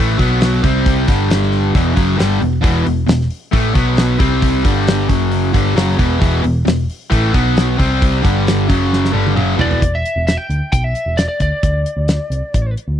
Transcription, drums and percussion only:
0.19 kick medium
0.19 open hi-hat medium
0.41 snare loud
0.41 open hi-hat medium
0.64 kick loud
0.64 open hi-hat medium
0.86 kick loud
0.86 open hi-hat medium
1.08 kick loud
1.08 open hi-hat medium
1.30 snare loud
1.30 open hi-hat medium
1.43 snare soft
1.52 open hi-hat medium
1.75 kick loud
1.75 open hi-hat medium
1.97 kick loud
1.97 open hi-hat medium
2.20 snare loud
2.20 open hi-hat medium
2.42 open hi-hat soft
2.64 kick loud
2.64 open hi-hat medium
2.86 open hi-hat medium
3.08 snare loud
3.08 open hi-hat medium
3.21 snare soft
3.31 open hi-hat medium
3.53 kick loud
3.53 open hi-hat medium
3.75 kick loud
3.75 open hi-hat medium
3.97 snare loud
3.97 open hi-hat medium
4.20 kick loud
4.20 open hi-hat medium
4.42 kick loud
4.42 open hi-hat medium
4.65 kick loud
4.65 open hi-hat medium
4.88 snare loud
4.88 open hi-hat medium
5.09 kick loud
5.09 open hi-hat medium
5.32 open hi-hat medium
5.54 kick loud
5.54 open hi-hat medium
5.77 snare loud
5.77 open hi-hat medium
5.99 kick medium
5.99 open hi-hat medium
6.21 kick loud
6.21 open hi-hat medium
6.44 open hi-hat medium
6.67 snare loud
6.67 open hi-hat medium
6.90 open hi-hat medium
7.12 kick medium
7.12 open hi-hat medium
7.34 kick loud
7.34 open hi-hat medium
7.57 snare loud
7.57 open hi-hat medium
7.80 kick medium
7.80 open hi-hat medium
8.02 kick loud
8.02 open hi-hat medium
8.25 kick loud
8.25 open hi-hat medium
8.47 snare loud
8.47 open hi-hat medium
8.70 kick medium
8.70 open hi-hat medium
8.93 snare medium
9.05 snare medium
9.27 high tom medium
9.37 mid tom medium
9.59 floor tom medium
9.71 floor tom medium
9.82 kick loud
9.82 closed hi-hat medium
10.05 closed hi-hat medium
10.28 snare medium
10.28 closed hi-hat medium
10.50 closed hi-hat medium
10.73 kick loud
10.73 closed hi-hat medium
10.95 closed hi-hat medium
11.18 snare loud
11.18 closed hi-hat medium
11.40 kick medium
11.40 closed hi-hat medium
11.63 kick loud
11.63 closed hi-hat medium
11.86 closed hi-hat medium
12.08 snare loud
12.08 closed hi-hat medium
12.32 closed hi-hat medium
12.54 kick medium
12.54 closed hi-hat medium
12.77 closed hi-hat medium

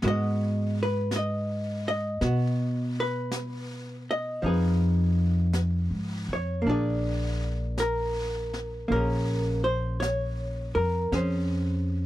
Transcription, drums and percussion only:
0.02 brush sweep soft
0.02 snare soft
1.11 brush sweep soft
1.11 snare soft
1.11 hi-hat pedal soft
2.21 brush sweep soft
2.21 snare soft
3.32 brush sweep soft
3.32 snare soft
3.32 hi-hat pedal medium
4.43 brush sweep soft
5.53 brush sweep soft
5.53 snare soft
5.53 hi-hat pedal medium
6.65 brush sweep soft
7.78 brush sweep soft
7.78 snare soft
7.78 hi-hat pedal soft
8.53 snare soft
8.91 brush sweep soft
10.02 brush sweep soft
10.02 snare soft
10.02 hi-hat pedal soft
11.12 brush sweep soft
11.12 snare soft

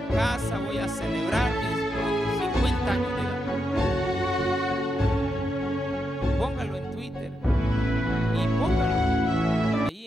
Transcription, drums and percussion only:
0.10 taiko medium
1.32 taiko medium
2.55 taiko medium
3.77 taiko medium
5.00 taiko medium
6.23 taiko medium
7.45 taiko medium
8.67 taiko medium
8.97 taiko low soft

